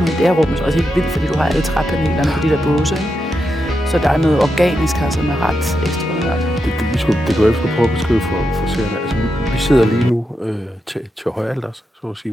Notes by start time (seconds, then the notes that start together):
Already playing: E1 E3 G#3 B3 C#4 F#4 G#4
0.07 C#4 B4, snare
0.43 E1 E4, floor tom
0.78 E1 G#3 B3 C#4 G#4 C#5, kick
0.83 B4
1.15 E2 E4, kick
1.33 floor tom
1.50 E1 G#3 C#4 E4 G#4 C#5, snare
1.55 B4
1.87 E1 C#4
2.06 floor tom
2.23 C#2 C#3 G#3 B3 C#4 E4 A#4 D#5, kick, floor tom
2.60 C#2
2.78 floor tom
2.95 C#3 G#3 B3 C#4, snare
3.00 E4
3.32 C#2 E4, floor tom
3.68 C#2 C#3 G#3 B3 G#4
3.72 E4
4.05 C#3 E4, kick
4.23 floor tom
4.40 C#2 C#3 G#3 B3 E4, snare
4.44 E4
4.77 C#2 C#4 F#4
4.95 floor tom
5.11 D#2 D#3 F#3 B3 C#4 D#4 F#4 G#4 A#5, kick, floor tom
5.17 D#4
5.49 D#2 A#4
5.67 floor tom
5.86 D#4, snare
6.21 D#2 F#4 B4, floor tom
6.56 D#2 F#3 B3 D#4, kick
6.94 D#3 D#4 C#5, kick
7.12 floor tom
7.29 D#2 F#3 B3 D#4 B4, snare
7.66 D#2 B3 A#4
7.84 floor tom
8.00 F#1 F#2 C#3 E3 F#3 C#4 E4 G#4 A#4, kick, floor tom
8.05 A#3 E4
8.38 F#1
8.75 C#4, snare
9.11 F#1 E4, floor tom
9.46 F#1 C#3 E3 A#3 C#4, high tom
9.50 E4
9.65 high tom
9.83 F#2 E4, mid tom
10.01 mid tom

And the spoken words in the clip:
noget. Det er rummet også helt vildt, fordi du har alle træpanelerne på de der båse, ikke? Så der er noget organisk her, som er ret ekstraordinært. Det, det, vi skulle, det kan være, vi skulle prøve at beskrive for, for seerne. Altså, vi, vi sidder lige nu øh, til, til højalder, så at sige.